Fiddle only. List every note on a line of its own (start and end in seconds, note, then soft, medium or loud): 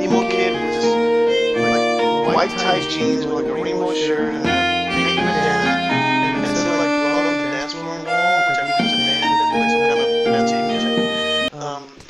0.11 0.56 G4 medium
0.54 0.85 G#4 medium
0.83 1.27 A#4 medium
1.28 1.54 C5 medium
1.55 2.00 D5 loud
1.99 2.22 A#4 medium
2.24 2.30 G#4 medium
2.29 3.01 G4 medium
4.45 4.86 F4 loud
4.89 5.18 G4 loud
5.17 5.67 G#4 loud
5.65 5.91 F4 medium
5.89 6.33 D#4 medium
6.32 8.06 D4 loud
8.07 8.61 F5 loud
8.65 8.80 F5 medium
8.79 9.24 G5 loud
9.22 9.51 A#5 loud
9.51 9.97 G#5 loud
9.96 10.27 G5 medium
10.25 10.70 F5 medium
10.69 11.48 D#5 loud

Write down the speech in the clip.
emo kid with this like white tight jeans with like a rainbow shirt and a pink bandana, and it said like blood on the dance floor on the wall, which I believe is a band that plays some kind of fancy music. Um,